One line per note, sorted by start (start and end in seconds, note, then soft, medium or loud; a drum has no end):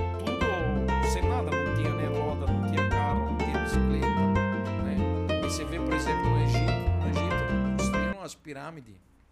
0.00 0.36 F2 medium
0.00 0.56 F3 medium
0.00 0.25 C4 medium
0.00 0.26 E4 medium
0.00 0.11 F4 medium
0.00 0.11 A4 medium
0.00 0.26 A4 medium
0.00 0.56 A#4 medium
0.00 0.11 C5 medium
0.00 0.12 E5 medium
0.14 0.27 A4 soft
0.14 0.28 C5 medium
0.14 0.27 E5 medium
0.26 0.56 C4 medium
0.26 0.57 E4 soft
0.26 0.57 A4 medium
0.26 1.84 D5 loud
0.26 muted cavaquinho stroke soft
0.41 0.61 F2 medium
0.41 0.74 A4 medium
0.41 1.52 C5 loud
0.41 0.73 C5 medium
0.41 0.73 E5 medium
0.58 1.13 C2 medium
0.58 1.18 C3 medium
0.75 1.17 C4 medium
0.75 1.17 E4 medium
0.75 1.17 A4 medium
0.75 0.88 A4 soft
0.75 0.89 C5 soft
0.75 0.89 E5 soft
0.88 1.04 F4 medium
0.88 1.04 A4 medium
0.88 1.09 A#4 medium
0.88 1.03 C5 medium
0.88 1.02 E5 medium
1.03 2.97 A4 medium
1.03 1.20 A4 soft
1.03 1.20 C5 soft
1.03 1.19 E5 soft
1.21 1.68 F2 medium
1.21 1.81 F3 medium
1.21 1.48 C4 medium
1.21 1.48 D4 medium
1.21 1.36 F4 medium
1.21 1.36 A4 medium
1.21 1.49 A4 medium
1.21 1.37 C5 medium
1.21 1.37 D5 medium
1.38 1.51 A4 soft
1.38 1.51 C5 soft
1.38 1.52 D5 soft
1.52 1.95 C4 medium
1.52 1.95 D4 medium
1.52 1.95 A4 medium
1.52 2.77 C5 medium
1.52 muted cavaquinho stroke soft
1.66 1.81 A1 medium
1.66 1.99 A4 medium
1.66 1.98 C5 medium
1.66 1.97 D5 medium
1.84 2.24 A1 loud
1.84 2.44 F3 medium
1.84 3.45 D5 medium
2.00 2.43 C4 medium
2.00 2.43 D4 medium
2.00 2.43 A4 medium
2.00 2.14 A4 soft
2.00 2.14 C5 soft
2.00 2.15 D5 soft
2.14 2.29 F4 medium
2.14 2.30 A4 medium
2.14 2.28 C5 medium
2.14 2.28 D5 medium
2.29 2.43 F2 medium
2.29 2.46 A4 soft
2.29 2.45 C5 soft
2.29 2.45 D5 soft
2.46 2.87 G2 medium
2.46 3.07 G2 medium
2.46 2.74 F3 medium
2.46 2.74 A#3 medium
2.46 2.74 D4 medium
2.46 2.61 G4 medium
2.46 2.62 A#4 medium
2.46 2.62 D5 medium
2.46 2.62 F5 medium
2.63 2.76 A#4 soft
2.63 2.77 D5 soft
2.63 2.77 F5 medium
2.77 3.20 F3 soft
2.77 3.21 A#3 medium
2.77 3.21 D4 soft
2.77 2.83 C5 loud
2.77 muted cavaquinho stroke soft
2.91 3.11 G2 medium
2.91 3.46 A#4 medium
2.91 3.24 A#4 medium
2.91 3.23 D5 medium
2.91 3.23 F5 medium
3.10 3.63 D2 medium
3.10 3.70 D3 medium
3.26 3.69 F3 medium
3.26 3.69 A#3 medium
3.26 3.69 D4 medium
3.26 3.39 A#4 soft
3.26 3.40 D5 soft
3.26 3.40 F5 soft
3.39 3.55 G4 medium
3.39 4.08 A4 medium
3.39 3.55 A#4 medium
3.39 3.54 D5 medium
3.39 3.53 F5 medium
3.54 5.58 G4 medium
3.54 3.71 A#4 soft
3.54 3.71 D5 soft
3.54 3.70 F5 soft
3.72 4.17 C2 medium
3.72 4.33 C3 medium
3.72 3.92 G3 medium
3.72 3.92 A#3 medium
3.72 3.87 E4 medium
3.72 3.92 E4 medium
3.72 3.87 A#4 medium
3.72 3.87 C5 medium
3.72 3.88 E5 medium
3.89 4.03 A#4 soft
3.89 4.03 C5 soft
3.89 4.03 E5 soft
4.02 4.34 G3 medium
4.02 4.34 A#3 medium
4.02 4.34 E4 medium
4.02 5.86 A#4 medium
4.02 muted cavaquinho stroke soft
4.17 4.31 G2 loud
4.17 4.49 A#4 medium
4.17 4.49 C5 medium
4.17 4.48 E5 medium
4.34 4.75 G2 loud
4.34 4.96 G2 medium
4.34 5.91 C5 medium
4.52 4.94 G3 medium
4.52 4.94 A#3 medium
4.52 4.94 E4 medium
4.52 4.64 A#4 soft
4.52 4.65 C5 soft
4.52 4.66 E5 soft
4.65 4.80 E4 medium
4.65 4.80 A#4 medium
4.65 4.79 C5 medium
4.65 4.78 E5 medium
4.78 4.94 E2 medium
4.78 4.96 A#4 soft
4.78 4.96 C5 soft
4.78 4.95 E5 soft
4.97 5.38 F2 loud
4.97 5.58 F3 medium
4.97 5.25 C4 medium
4.97 5.25 D#4 medium
4.97 5.12 F4 medium
4.97 5.13 A4 medium
4.97 5.25 A4 medium
4.97 5.13 C5 medium
4.97 5.13 D#5 medium
5.14 5.27 A4 soft
5.14 5.27 C5 soft
5.14 5.28 D#5 medium
5.27 5.71 C4 medium
5.27 5.72 D#4 soft
5.27 5.72 A4 medium
5.27 5.49 D#5 medium
5.27 muted cavaquinho stroke soft
5.42 5.60 F2 medium
5.42 5.75 A4 soft
5.42 5.75 C5 medium
5.42 7.03 D5 medium
5.42 5.74 D#5 medium
5.60 6.14 C2 medium
5.60 6.21 C3 medium
5.77 6.04 C4 medium
5.77 6.04 D#4 medium
5.77 6.04 A4 medium
5.77 5.90 A4 soft
5.77 5.90 C5 soft
5.77 5.91 D#5 soft
5.90 6.06 F4 medium
5.90 6.06 A4 medium
5.90 5.97 C5 medium
5.90 6.05 C5 medium
5.90 6.04 D#5 medium
6.05 6.49 F3 medium
6.05 6.50 D4 medium
6.05 6.22 A4 soft
6.05 7.90 A#4 medium
6.05 6.22 C5 soft
6.05 6.21 D#5 soft
6.23 6.70 A#1 loud
6.23 6.85 A#2 medium
6.23 6.38 A4 medium
6.23 6.39 D5 medium
6.23 6.39 F5 medium
6.23 6.38 A#5 medium
6.39 6.52 D5 soft
6.39 6.52 F5 soft
6.39 6.53 A#5 soft
6.53 6.84 F3 medium
6.53 6.85 A3 medium
6.53 6.85 D4 medium
6.53 6.74 F5 medium
6.53 muted cavaquinho stroke soft
6.66 6.83 F2 medium
6.66 7.00 D5 medium
6.66 8.13 E5 loud
6.66 7.00 F5 medium
6.66 6.99 A#5 medium
6.86 7.27 F2 loud
6.86 7.47 F2 medium
7.01 7.45 F3 medium
7.01 7.46 A3 medium
7.01 7.46 D4 medium
7.01 7.15 D5 soft
7.01 7.15 F5 soft
7.01 7.16 A#5 soft
7.15 7.31 A4 medium
7.15 7.78 D5 medium
7.15 7.31 D5 medium
7.15 7.30 F5 medium
7.15 7.29 A#5 medium
7.30 7.46 B1 medium
7.30 7.93 C5 medium
7.30 7.47 D5 soft
7.30 7.47 F5 soft
7.30 7.46 A#5 soft
7.48 7.89 C2 medium
7.48 8.10 C3 medium
7.48 7.76 G3 medium
7.48 7.77 A#3 soft
7.48 7.63 E4 medium
7.48 7.77 E4 medium
7.48 7.64 A#4 medium
7.48 7.64 C5 medium
7.48 7.63 E5 medium
7.64 7.78 A#4 soft
7.64 7.79 C5 soft
7.64 7.79 E5 medium
7.79 8.10 G3 soft
7.79 8.11 A#3 medium
7.79 8.11 E4 medium
7.79 8.13 D5 medium
7.79 muted cavaquinho stroke soft
7.93 8.13 C2 medium
7.93 8.13 A#4 medium
7.93 8.13 C5 medium
7.93 8.13 E5 medium